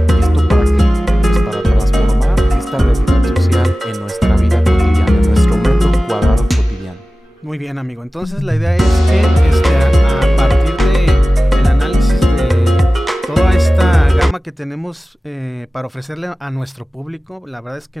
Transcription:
Already playing: D#2
0.09 F#3 A#3 C#4 F4 F#4 A#4, kick, cross-stick, high agogo, shaker
0.22 D#4 F#4, low woodblock, shaker
0.37 high agogo, shaker
0.50 C#2 F3 G#3 C#4 F4 G#4, kick, cross-stick, shaker
0.66 shaker
0.79 F3 G#3 C#4 F4, kick, high agogo, shaker
0.95 shaker
1.07 G#1 F4 G#4, cross-stick, shaker
1.23 F3 G#3 C#4 F4 G#4, high agogo, shaker
1.36 cross-stick, shaker
1.52 F#4 A#4, high agogo, shaker
1.64 F#1 G#3 A#3 C#4 F#4 A#4, kick, shaker
1.80 shaker
1.93 G#3 A#3 C#4 F#4 A#4 D#5, high agogo, shaker
2.09 shaker
2.21 A#4 C#5, shaker
2.37 G#3 A#3 C#4 F#4 A#4, kick, cross-stick, high agogo, shaker
2.50 C#4 F#4, low woodblock, shaker
2.66 high agogo, shaker
2.79 F#1 G#3 A#3 C#4 F4 F#4 G#4, kick, shaker
2.95 shaker
3.07 A#1 A#3 C4 C#4 F4, kick, high agogo, shaker
3.23 F#4 A#4, shaker
3.36 F2, cross-stick, shaker
3.52 A#3 C4 C#4 F4 G#4 C5, high agogo, shaker
3.65 cross-stick, shaker
3.80 A#4 C#5, high agogo, shaker
3.94 shaker
4.09 A#4 C#5, shaker
4.22 D#2 F#3 A#3 C#4 F4 A#4 D#5, kick, high agogo, shaker
4.37 shaker
4.50 F4 A#4 C#5, shaker
4.66 F#3 A#3 C#4 F#4 A#4 F5, kick, cross-stick, high agogo, shaker
4.79 D#4 F#4, low woodblock, shaker
4.95 high agogo, shaker
5.07 C#2 F3 G#3 C#4 F4 G#4 A#4, kick, cross-stick, shaker
5.23 shaker
5.36 F3 G#3 C#4 F4 G#4, kick, high agogo, shaker
5.52 shaker
5.65 G#1 F4 G#4, cross-stick, shaker
5.80 F3 G#3 C#4 F4, high agogo, shaker
5.93 cross-stick, shaker
6.09 F#4 A#4, high agogo, shaker
6.22 F#1 G#3 A#3 C#4 F#4 A#4, kick, shaker
6.37 shaker
6.51 kick, snare
8.22 high tom
8.38 mid tom
8.51 mid tom
8.66 floor tom
8.79 D#2 F#3 A#3 C#4 F4 F#4 A#4 C#5, kick, crash, downlifter, high agogo, shaker
8.95 shaker
9.07 C5 D#5, shaker
9.23 F#3 A#3 C#4 F4, cross-stick, high agogo, shaker
9.36 A#4, kick, low woodblock, shaker
9.52 F#4 A#4, high agogo, shaker
9.64 C#2 F3 G#3 C#4 F4 C#5, cross-stick, clap, shaker
9.80 A#4 C#5, shaker
9.93 F3 G#3 C#4 F4, kick, high agogo, shaker
10.09 F#4 A#4, shaker
10.22 G#1 F4 G#4 C#5, cross-stick, shaker
10.37 F3 G#3 C#4 F4 C#5, high agogo, shaker
10.51 F4 G#4, kick, cross-stick, low woodblock, shaker
10.66 high agogo, shaker
10.79 F#1 G#3 A#3 C#4 F#4 A#4, clap
10.94 cross-stick, shaker
11.07 G#3 A#3 C#4 F#4 A#4 C#5, kick, high agogo, shaker
11.23 shaker
11.36 C5 D#5, shaker
11.52 G#3 A#3 C#4 F#4, cross-stick, high agogo, shaker
11.65 kick, low woodblock, shaker
11.80 F#4 A#4, high agogo, shaker
11.93 F#1 G#3 A#3 C#4 F#4, shaker
12.09 A#4 C#5, shaker
12.22 A#1 A#3 C4 C#4 F4, kick, high agogo, shaker
12.38 G#4 C5, shaker
12.50 F2 F#4 A#4, cross-stick, shaker
12.66 A#3 C4 C#4 F4, high agogo, shaker
12.79 kick, cross-stick, low woodblock, shaker
12.95 F4 G#4, high agogo, shaker
13.08 F#4 A#4, clap
13.23 cross-stick, shaker
13.36 D#2 F#3 A#3 C#4 F4 A#4 C#5, kick, high agogo, shaker
13.52 shaker
13.64 C5 D#5, shaker
13.80 F#3 A#3 C#4 F4 A#4, cross-stick, high agogo, shaker
13.93 A#4, kick, low woodblock, shaker
14.09 F#4 A#4, high agogo, shaker
14.22 C#2 F3 G#3 C#4 F4 G#4, cross-stick, clap, shaker

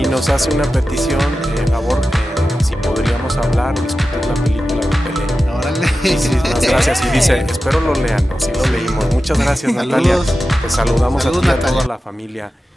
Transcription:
Already playing: D3 G3 E4 A4 D5
0.04 E2, cross-stick, open hi-hat
0.17 E2, closed hi-hat
0.27 E1 E2, kick, cross-stick, clap, closed hi-hat
0.40 E2 E4 G4 B4 D5
0.51 E1 D3, cross-stick, open hi-hat
0.63 B2, closed hi-hat
0.74 E1 E2, kick, closed hi-hat
0.87 E2, cross-stick
0.97 E4 G4 B4 D5, open hi-hat
1.10 E1 E2, cross-stick, closed hi-hat
1.20 E3, kick, clap, closed hi-hat
1.33 cross-stick
1.44 E1 D3, open hi-hat, high woodblock
1.57 B2 E4 G4 B4 D5, cross-stick, closed hi-hat
1.67 kick, closed hi-hat
1.80 B1
1.90 E2, cross-stick, open hi-hat
2.03 B2, closed hi-hat
2.14 E1, kick, cross-stick, clap, closed hi-hat
2.37 E2 D3 E4 G4 B4 D5, cross-stick, open hi-hat, high woodblock
2.50 B2, closed hi-hat
2.60 E1 E2 D4, kick, closed hi-hat
2.73 A2, cross-stick
2.83 E2 E4 G4 B4 D5, open hi-hat
2.96 E1 E2 B4, cross-stick, closed hi-hat
3.06 E2, kick, clap, closed hi-hat
3.19 E2, cross-stick
3.30 E1 D3, open hi-hat, high woodblock
3.43 B2 E4 G4 B4 D5, cross-stick, closed hi-hat
3.53 E2 E4 G4 B4 G5, kick, closed hi-hat
3.66 B1 A2
3.76 E2, cross-stick, open hi-hat
3.89 E2, closed hi-hat
4.00 E1 E2, kick, cross-stick, clap, closed hi-hat
4.12 E2 E4 G4 B4 D5
4.23 E1 D3, cross-stick, open hi-hat
4.36 B2, closed hi-hat
4.46 E1 E2, kick, closed hi-hat
4.59 E2, cross-stick
4.69 E4 G4 B4 D5, open hi-hat
4.82 E1 E2, cross-stick, closed hi-hat
4.93 E3, kick, clap, closed hi-hat
5.05 cross-stick
5.16 E1 D3, open hi-hat, high woodblock
5.29 B2 E4 G4 B4 D5, cross-stick, closed hi-hat
5.39 kick, closed hi-hat
5.52 B1
5.62 E2, cross-stick, open hi-hat
5.75 B2, closed hi-hat
5.86 E1, kick, cross-stick, clap, closed hi-hat
6.09 E1 D3 E4 G4 B4 D5, cross-stick, open hi-hat
6.22 B2, closed hi-hat
6.32 E1 E2, kick, closed hi-hat
6.45 A2, cross-stick
6.55 E2 E4 G4 B4 D5, open hi-hat
6.68 E1 E2, cross-stick, closed hi-hat
6.79 kick, clap, closed hi-hat
6.92 E2, cross-stick
7.02 E1 D3, open hi-hat, high woodblock
7.15 B2 E4 G4 B4 D5, cross-stick, closed hi-hat
7.25 E2 E4 G4 B4 G5, kick, closed hi-hat
7.38 B1 A2
7.49 E2, cross-stick, open hi-hat
7.61 E2, closed hi-hat
7.72 E1 E2, kick, cross-stick, clap, closed hi-hat
7.85 E2 E4 G4 B4 D5
7.95 E1 D3, cross-stick, open hi-hat
8.08 B2, closed hi-hat
8.18 E1 E2, kick, closed hi-hat
8.31 E2, cross-stick
8.41 E4 G4 B4 D5, open hi-hat
8.54 E1 E2, cross-stick, closed hi-hat
8.65 E3, kick, clap, closed hi-hat
8.78 cross-stick
8.88 E1 D3, open hi-hat, high woodblock
9.01 B2 E4 G4 B4 D5, cross-stick, closed hi-hat
9.11 kick, closed hi-hat
9.24 B1, open hi-hat
9.34 A2, kick, cross-stick, open hi-hat
9.47 B2, closed hi-hat
10.04 E1 E2 D3 G3 E4, kick, closed hi-hat, crash, impact, shaker
10.17 A2, cross-stick
10.27 E2 E4 G4 A4 B4 D5, open hi-hat, shaker
10.40 E1 E2, cross-stick, closed hi-hat, shaker
10.51 E2, kick, clap, closed hi-hat, shaker
10.57 D5
10.63 E2, cross-stick
10.74 E1 D3, open hi-hat, high woodblock, shaker
10.87 B2 E4 G4 B4 D5, cross-stick, closed hi-hat, shaker
10.97 E2 E4 G4 B4 G5, kick, closed hi-hat, shaker
11.10 B1 A2
11.20 E2, cross-stick, open hi-hat, shaker
11.33 E2, closed hi-hat, shaker
11.44 E1, kick, cross-stick, clap, closed hi-hat, shaker
11.56 E2 E4 G4 B4 D5
11.67 E1 D3, cross-stick, open hi-hat, shaker
11.80 B2, closed hi-hat, shaker

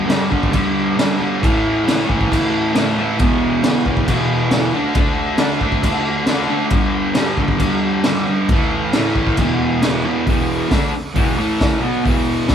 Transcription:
0.06 G2 D3 G3, snare, crash
0.30 G2 D3 G3, kick
0.43 kick
0.52 G2 D3 G3, kick, crash
0.97 G2 D3 G3, snare, crash
1.20 G2 D3 G3
1.41 A2 E3 A3, kick, crash
1.84 A2 E3 A3
1.88 snare, crash
2.06 A2 E3 A3, kick
2.21 kick
2.30 A2 E3 A3, kick, crash
2.73 A2 E3 A3, snare, crash
2.97 A2 E3 A3
3.18 E2 B2 E3, kick, crash
3.63 E2 B2 E3, snare, crash
3.86 E2 B2 E3, kick
3.97 kick
4.06 E2 B2 E3, kick, crash
4.51 E2 B2 E3, snare, crash
4.73 D3 A3 D4
4.95 D3 A3 D4, kick, crash
5.38 D3 A3 D4, snare, crash
5.60 D3 A3 D4, kick
5.72 kick
5.83 D3 A3 D4, kick, crash
6.26 D3 A3 D4, snare, crash
6.48 D3 A3 D4
6.70 G2 D3 G3, kick, crash
7.14 G2 D3 G3, snare, crash
7.37 G2 D3 G3, kick
7.48 kick
7.58 G2 D3 G3, kick, crash
8.04 G2 D3 G3, snare, crash
8.27 G2 D3 G3
8.49 A2 E3 A3, kick, crash
8.93 A2 E3 A3, snare, crash
9.15 A2 E3 A3, kick
9.27 kick
9.37 E2 B2 E3, kick, crash
9.82 E2 B2 E3, snare, crash
10.05 E2 B2 E3
10.27 E2 B2 E3, kick, open hi-hat
10.70 D3 A3 D4, kick, snare, open hi-hat
10.93 muted distorted electric guitar stroke
11.15 E2 B2 E3, kick, open hi-hat
11.36 A2 E3 A3
11.61 kick, snare, open hi-hat
11.80 B2 F#3 B3
12.04 E2 B2 E3, kick, open hi-hat
12.48 D3 A3 D4, kick, snare, open hi-hat

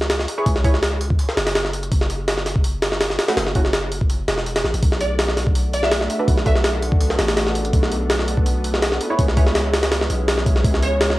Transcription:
Already playing: C#2
0.01 snare
0.10 snare, open hi-hat
0.20 snare
0.28 open hi-hat
0.38 E4 G#4 B4 C#5
0.46 C#2, kick, open hi-hat
0.56 snare
0.64 E4 G#4 B4 C#5, kick, open hi-hat
0.74 snare
0.83 snare, open hi-hat
1.01 open hi-hat
1.10 kick
1.19 open hi-hat
1.29 snare
1.37 F#1, snare, open hi-hat
1.47 snare, open hi-hat
1.55 snare, open hi-hat
1.65 snare
1.73 open hi-hat
1.83 closed hi-hat
1.92 F#1, kick, open hi-hat
2.01 snare
2.10 open hi-hat
2.28 snare, open hi-hat
2.38 snare
2.46 snare, open hi-hat
2.56 kick
2.64 open hi-hat
2.82 snare, open hi-hat
2.92 snare
3.01 snare, open hi-hat
3.10 snare
3.19 snare, open hi-hat
3.28 A3 C#4 E4 F#4, snare, open hi-hat
3.37 F#1, snare, open hi-hat
3.47 snare
3.55 A3 C#4 E4 F#4, kick, open hi-hat
3.65 snare
3.73 snare, open hi-hat
3.92 open hi-hat
4.01 kick
4.10 open hi-hat
4.28 E1, snare, open hi-hat
4.38 snare
4.46 open hi-hat
4.56 snare, open hi-hat
4.64 A1, snare
4.74 A1, open hi-hat
4.82 B1 A3 B3 D4 F#4, kick, open hi-hat
4.92 snare
5.00 D5, open hi-hat
5.19 snare, open hi-hat
5.28 snare
5.37 snare, open hi-hat
5.47 kick
5.55 open hi-hat
5.73 D5, open hi-hat
5.83 E5, snare
5.91 snare, open hi-hat
6.01 snare
6.10 open hi-hat
6.19 D4 F#4 A4 B4
6.28 B1, kick, open hi-hat
6.38 snare
6.46 D4 F#4 A4 B4 E5, kick, open hi-hat
6.56 snare
6.64 snare, open hi-hat
6.83 open hi-hat
6.92 kick
7.01 open hi-hat
7.10 snare
7.19 A1, snare, open hi-hat
7.29 snare, open hi-hat
7.37 snare, open hi-hat
7.47 snare
7.55 open hi-hat
7.65 closed hi-hat
7.73 B1, kick, open hi-hat
7.83 snare
7.92 open hi-hat
8.10 snare, open hi-hat
8.19 snare
8.28 open hi-hat
8.37 kick
8.46 open hi-hat
8.64 open hi-hat
8.74 snare
8.82 snare, open hi-hat
8.92 snare
9.01 open hi-hat
9.10 E4 G#4 B4 C#5
9.18 C#2 G#3 C#4 E4, kick, open hi-hat
9.28 snare
9.37 E4 G#4 B4 C#5, kick, open hi-hat
9.47 snare
9.55 snare, open hi-hat
9.74 snare, open hi-hat
9.83 snare, open hi-hat
9.92 snare, open hi-hat
10.01 snare
10.10 B1, open hi-hat
10.28 snare, open hi-hat
10.38 snare
10.46 kick, open hi-hat
10.56 snare
10.64 C#2, kick, open hi-hat
10.74 snare
10.83 C#5, open hi-hat
11.01 snare, open hi-hat
11.10 snare

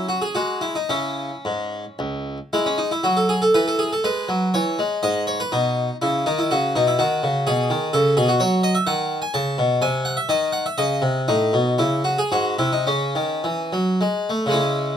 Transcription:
Already playing: F#3 C#4
0.09 F#4
0.22 G#4
0.35 G#3 F#4
0.61 E4
0.75 D#4
0.89 C#3 C#4 E4
1.45 G#2
1.99 C#2
2.53 G#3 E4
2.66 C#4
2.78 D#4
2.91 E4
3.04 F#3 F#4
3.17 A4
3.29 G#4
3.42 A4
3.54 E3 B4
3.68 A4
3.79 G#4
3.93 A4
4.04 G#3 B4
4.29 F#3
4.54 E3 C#5
4.79 G#3
5.03 G#2 D#5
5.27 C#5
5.40 B4
5.52 B2 D#4
6.02 C#3 E4
6.26 D#3 D#4
6.39 E4
6.51 C#3 F#4
6.76 B2 D#4
6.87 E4
6.99 D#3 F#4
7.23 C#3
7.47 B2 G#4
7.70 D#3
7.93 C#3 A4
8.17 B2 G#4
8.28 F#4
8.40 F#3 C#5
8.63 D#5
8.75 E5
8.87 D#3 F#5
9.22 G#5
9.34 C#3 A5
9.58 B2
9.82 C3 G#5
10.05 F#5
10.17 E5
10.29 D#3 D#5
10.52 F#5
10.66 E5
10.78 C#3 D#5
11.02 C3
11.28 A2 D#4
11.53 B2
11.78 C#3 E4
12.04 F#4
12.18 G#4
12.32 G#2 F#4
12.59 C3 E4
12.73 D#4
12.87 C#3 C#4
13.15 D#3
13.44 E3
13.73 F#3
14.01 G#3
14.30 A3
14.46 C#3 G#3
14.51 C#4 E4

